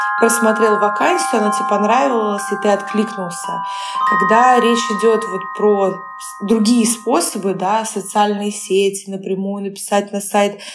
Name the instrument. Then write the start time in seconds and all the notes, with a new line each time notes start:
glockenspiel
Already playing: G#5 C6 F6 G#6
0.18 F6
0.60 C6
1.02 G5
1.46 C6
1.90 D6
2.38 G6
2.90 D6
3.44 B5
3.95 C6
4.01 C6 D#6
4.07 A#6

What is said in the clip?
просмотрел вакансию, она тебе понравилась, и ты откликнулся. Когда речь идет вот про другие способы, да, социальные сети, напрямую написать на сайт